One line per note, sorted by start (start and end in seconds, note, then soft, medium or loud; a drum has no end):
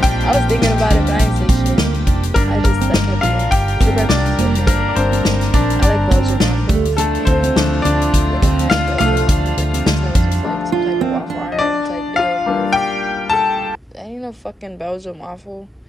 0.00 0.28 A#1 loud
0.00 0.15 G3 medium
0.00 2.32 A#3 medium
0.00 0.15 C4 medium
0.00 0.92 D4 medium
0.00 0.32 D4 medium
0.00 2.38 D#4 medium
0.00 2.33 F4 medium
0.00 2.38 F4 medium
0.00 2.32 G4 medium
0.00 2.38 D#5 medium
0.00 2.38 F5 medium
0.00 1.15 G5 loud
0.00 kick loud
0.00 closed hi-hat medium
0.05 1.17 G4 medium
0.20 closed hi-hat soft
0.33 0.57 A#1 medium
0.33 closed hi-hat medium
0.48 0.61 C4 medium
0.48 closed hi-hat medium
0.62 0.86 A#1 medium
0.62 snare loud
0.78 snare soft
0.78 closed hi-hat soft
0.90 1.15 D2 medium
0.90 1.17 G3 soft
0.90 1.17 C4 soft
0.90 1.18 D4 medium
0.90 1.17 D4 soft
0.90 kick medium
0.90 closed hi-hat medium
1.07 closed hi-hat soft
1.19 1.44 A#1 medium
1.19 kick medium
1.19 closed hi-hat medium
1.36 closed hi-hat soft
1.49 1.73 A#1 medium
1.49 1.77 C4 medium
1.49 kick medium
1.49 closed hi-hat medium
1.66 closed hi-hat soft
1.78 2.08 D2 medium
1.78 1.93 A#3 medium
1.78 snare loud
1.94 closed hi-hat soft
2.07 2.31 F1 medium
2.07 2.22 D4 medium
2.07 kick medium
2.07 closed hi-hat medium
2.23 closed hi-hat soft
2.34 2.60 G1 loud
2.34 2.75 G3 medium
2.34 6.65 G3 medium
2.34 2.43 A#3 medium
2.34 6.65 D4 medium
2.34 2.64 D4 medium
2.34 2.76 D4 medium
2.34 2.41 A#4 medium
2.34 6.65 A#4 medium
2.34 kick loud
2.34 closed hi-hat medium
2.64 2.89 G1 medium
2.64 3.19 A#3 medium
2.64 3.24 A#4 medium
2.64 kick medium
2.64 closed hi-hat medium
2.81 2.93 C4 medium
2.81 closed hi-hat medium
2.94 3.18 G1 medium
2.94 snare loud
3.21 3.47 A#1 medium
3.21 3.50 D4 medium
3.21 3.50 F4 medium
3.21 3.52 F5 medium
3.21 closed hi-hat medium
3.39 closed hi-hat soft
3.51 3.75 G1 loud
3.51 4.06 G4 medium
3.51 4.11 G5 medium
3.51 kick medium
3.51 closed hi-hat medium
3.68 closed hi-hat soft
3.80 4.04 G1 loud
3.80 4.06 G3 soft
3.80 4.07 A#3 soft
3.80 4.08 C4 medium
3.80 4.07 D4 soft
3.80 kick medium
3.80 closed hi-hat medium
3.98 closed hi-hat soft
4.09 4.33 C2 medium
4.09 4.25 D4 medium
4.09 4.64 D4 medium
4.09 4.69 D5 medium
4.09 snare loud
4.26 closed hi-hat soft
4.38 4.68 F1 medium
4.38 4.54 A#3 medium
4.38 closed hi-hat medium
4.55 closed hi-hat medium
4.67 4.91 G1 loud
4.67 4.89 A#3 medium
4.67 4.95 D4 medium
4.67 4.90 A#4 medium
4.67 kick loud
4.67 closed hi-hat medium
4.89 4.96 D5 medium
4.95 5.20 G1 medium
4.95 5.36 G3 soft
4.95 5.36 A#3 soft
4.95 5.50 C4 medium
4.95 5.36 D4 medium
4.95 5.50 C5 medium
4.95 closed hi-hat medium
5.12 5.24 C4 medium
5.12 closed hi-hat medium
5.25 5.49 G1 medium
5.25 snare loud
5.41 snare soft
5.41 closed hi-hat soft
5.54 5.78 A#1 medium
5.54 5.81 D4 medium
5.54 5.81 D5 medium
5.54 kick medium
5.54 closed hi-hat medium
5.70 closed hi-hat soft
5.82 6.06 G1 medium
5.82 6.66 D4 medium
5.82 6.65 D5 medium
5.82 kick medium
5.82 closed hi-hat medium
6.11 6.35 G1 medium
6.11 6.39 C4 medium
6.11 kick medium
6.11 closed hi-hat medium
6.28 closed hi-hat medium
6.40 6.64 A#1 medium
6.40 6.56 D4 medium
6.40 snare loud
6.68 7.17 D2 loud
6.68 11.55 D3 medium
6.68 8.97 A3 medium
6.68 6.84 A3 medium
6.68 11.55 F4 medium
6.68 kick loud
6.68 closed hi-hat medium
6.85 closed hi-hat soft
6.97 7.25 A3 medium
6.97 7.25 D4 medium
6.97 7.27 A4 medium
6.97 closed hi-hat medium
7.15 closed hi-hat soft
7.25 7.51 D2 medium
7.25 7.81 C4 medium
7.25 7.86 C5 medium
7.25 kick medium
7.25 closed hi-hat medium
7.43 7.55 C4 medium
7.43 closed hi-hat medium
7.56 7.80 D2 medium
7.56 7.96 F3 medium
7.56 7.96 A3 medium
7.56 7.84 D4 medium
7.56 snare loud
7.82 8.09 D2 medium
7.82 8.12 D4 medium
7.82 8.39 D4 medium
7.82 8.37 D5 medium
7.82 closed hi-hat medium
8.02 closed hi-hat soft
8.14 8.37 D2 medium
8.14 kick medium
8.14 closed hi-hat medium
8.42 8.66 D2 medium
8.42 8.70 C4 medium
8.42 kick medium
8.42 closed hi-hat medium
8.59 closed hi-hat medium
8.70 8.95 D2 medium
8.70 8.87 D4 medium
8.70 8.98 F4 medium
8.70 8.97 F5 loud
8.70 snare loud
8.87 closed hi-hat soft
8.98 9.24 C2 medium
8.98 9.82 F3 medium
8.98 11.57 G3 medium
8.98 9.15 A3 medium
8.98 9.82 A3 medium
8.98 9.83 D4 medium
8.98 10.41 F4 medium
8.98 10.39 F5 loud
8.98 closed hi-hat medium
9.17 closed hi-hat medium
9.29 9.52 D2 loud
9.29 9.56 D4 medium
9.29 kick loud
9.29 closed hi-hat medium
9.46 closed hi-hat soft
9.57 9.81 D2 loud
9.57 closed hi-hat medium
9.74 9.86 C4 medium
9.74 closed hi-hat medium
9.86 10.10 D2 medium
9.86 snare loud
10.15 10.39 F2 medium
10.15 10.42 D4 medium
10.15 kick medium
10.15 closed hi-hat medium
10.31 closed hi-hat soft
10.44 10.70 F3 soft
10.44 10.70 A3 soft
10.44 10.70 D4 medium
10.72 11.00 F4 medium
11.01 11.17 C4 medium
11.30 11.46 D4 medium
11.52 11.59 D#5 medium
11.59 12.14 D4 medium
11.59 12.13 D5 medium
12.16 12.72 F4 medium
12.16 12.76 F5 medium
12.46 12.85 G3 medium
12.46 12.86 A#3 soft
12.46 12.86 D4 medium
12.73 13.29 G4 medium
12.73 13.27 G5 loud
13.30 13.75 A4 medium
13.30 13.75 A5 loud